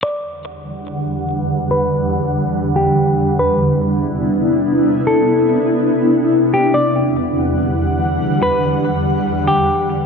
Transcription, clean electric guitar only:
X:1
M:4/4
L:1/8
Q:1/4=143
K:Em
V:1 name="Clean electric guitar"
d8 | B4- B G3 | B8 | A6- A G |
d8 | B4- B G3 |]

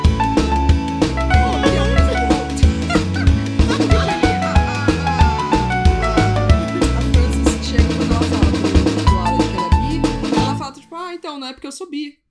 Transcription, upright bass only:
X:1
M:4/4
L:1/8
Q:"Swing" 1/4=186
K:A
V:1 name="Upright bass" clef=bass
A,,,2 C,,2 E,,2 =C,,2 | C,,2 B,,,2 C,,2 D,,2 | E,,2 F,,2 G,,2 A,,2 | E,, z F,,2 G,,2 E,,2 |
D,,2 B,,,2 A,,,2 G,,,2 | A,,,2 B,,,2 C,,2 D,,2 | E,,2 =F,,2 ^F,,2 G,,2 | A,,,4 E,,,4 |
A,,, z6 z |]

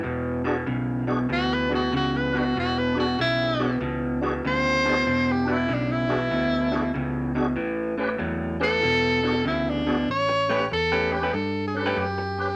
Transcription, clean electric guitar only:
X:1
M:4/4
L:1/16
Q:"Swing" 1/4=96
K:Amix
V:1 name="Clean electric guitar" clef=bass
[E,,B,,]2 [E,,B,,]2 [E,,C,]2 [E,,B,,]2 [E,,B,,]2 [E,,B,,]2 [E,,C,]2 [E,,B,,]2 | [E,,B,,]2 [E,,B,,]2 [E,,C,]2 [E,,B,,]2 [E,,B,,]2 [E,,B,,]2 [E,,C,]2 [E,,B,,]2 | [E,,B,,]2 [E,,B,,]2 [E,,C,]2 [E,,B,,]2 [E,,B,,]2 [E,,B,,]2 [E,,C,]2 [E,,B,,]2 | [A,,E,]2 [A,,E,]2 [A,,F,]2 [A,,E,]2 [E,,B,,]2 [E,,B,,]2 [E,,C,]2 [E,,B,,]2 |
z2 [A,CGB] z2 [A,CGB] z [A,CGB] z3 [A,CGB] z4 |]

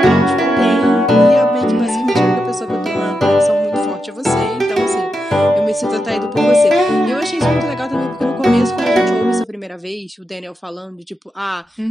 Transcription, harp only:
X:1
M:2/4
L:1/8
Q:1/4=114
K:Bm
V:1 name="Harp"
F ^A z f | B d z a | z4 | z4 |
z4 | z4 | z4 | z4 |
z4 |]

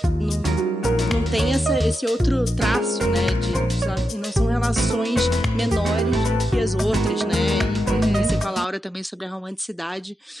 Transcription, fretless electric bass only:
X:1
M:4/4
L:1/16
Q:"Swing 16ths" 1/4=111
K:D#m
V:1 name="Fretless electric bass" clef=bass
D,,3 D,, z2 A,,,2 D,,2 D,,3 D,, z2 | A,,,3 A,,, z2 E,,,2 A,,,2 A,,,3 A,,, z2 | =A,,,3 A,,, z2 =E,,,2 =A,,2 =E,,3 A,,,3 | G,,,3 G,,, z2 D,,2 G,,,2 G,,,3 G,,, z2 |]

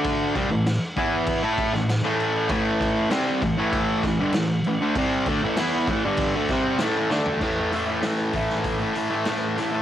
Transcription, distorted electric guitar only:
X:1
M:4/4
L:1/16
Q:1/4=98
K:Am
V:1 name="Distorted electric guitar" clef=bass
[D,A,D]2 [C,G,] [A,,E,]2 z [E,B,E]3 [A,EA]2 [A,,E,]2 [A,,E,A,]3 | [A,,E,A,]4 [C,G,C]2 [A,,E,] [A,,E,A,]3 [A,,E,] [G,,D,] [A,,E,]2 [A,,E,] [D,A,] | [C,G,C]2 [D,A,] [A,,E,] [E,B,E]2 [A,,E,] [G,,D,G,]2 [D,A,] [C,G,C]2 [A,,E,A,]2 [D,A,D]2 | [A,,E,A,] [E,A,] [A,,E,A,] [E,A,] [A,,E,A,]2 [A,,E,A,]3 [E,A,] [A,,E,A,] [E,A,] [A,,E,A,]2 [A,,E,A,] [E,A,] |]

